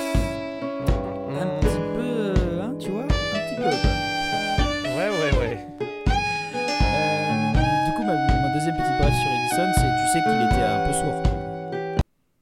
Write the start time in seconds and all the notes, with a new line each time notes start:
Already playing: C#4 E4
0.14 A2, kick
0.61 C#4
0.87 G2, kick
1.34 F#2
1.62 E2 E3 G#3 D4 G#4, kick
2.35 E2, kick
2.84 G#4
3.10 E2 D5, kick
3.35 E5
3.57 B3
3.63 G5
3.71 D4
3.84 E2, kick
4.32 G#3
4.58 E2 D4 D5, kick
4.84 E5
5.09 D5
5.32 E2, kick
5.80 G#4
6.07 E2 G#5, kick
6.53 B3 G#5
6.68 D4
6.80 G#2, kick
7.29 A2
7.55 B2 D#4 G#5, kick
8.03 F#5
8.29 B2, kick
8.77 F#4 F#5
9.03 B2 G#5, kick
9.50 D#4 F#5
9.77 B2, kick
10.26 A3
10.50 A2 E3 C#4 G4, kick
11.24 A2, kick
11.72 G4
11.97 A2